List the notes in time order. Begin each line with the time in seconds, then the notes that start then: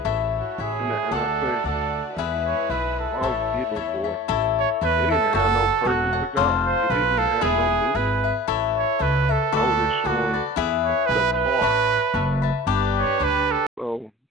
0.03 A1 A3 E4 A4 C#5 E5
0.37 F#4
0.58 A1 E4 G#4 C#5 E5
1.11 D2 D4 F#4 A4 D5 F#5
1.64 D2 D4 A4 D5 F#5
2.17 E2 G#3 E4 G#4 B4 E5
2.46 C#5
2.69 B1 E4 G#4 B4 E5
3.00 A4
3.21 A1 A3 E4 A4 C#5 E5
3.75 E2 E4 A4 C#5 E5
4.04 A4 C#5 E5
4.28 A1 E4 A4 C#5 E5
4.59 C#5
4.81 E2 E4 A4 B4 C#5 E5
5.10 A4 C#5 E5
5.33 F#1 F#4 A4 C#5 F#5
5.85 E1 F#4 A4 C#5 F#5
6.13 A4 C#5 F#5
6.37 F1 F4 A4 C5 F5
6.66 C5
6.90 B1 F4 A4 B4 C5 F5
7.17 A4 C5 F5
7.41 E1 E4 G#4 B4 E5
7.94 G#1 E4 G#4 B4 E5
8.24 G#4 B4 E5
8.47 A1 E4 A4 C#5 E5
8.77 C#5
8.99 C#2 E4 A4 B4 C#5 E5
9.29 A4 C#5 E5
9.52 D2 F#4 A4 B4 D5
10.04 D2 F#4 A4 B4 D5
10.33 A4 B4 D5
10.56 E2 E4 G#4 B4 E5
10.84 C#5
11.06 B1 E4 B4
11.11 G#4 B4 E5
11.33 B4
11.61 A1 C#5 E5 A5 B5
12.14 F#1 C#5 E5 A5 B5
12.42 E5 A5 B5
12.67 G1 G3 D4 G4 B4 D5
12.98 C#5
13.20 D2 D4 G4 B4 D5
13.51 A4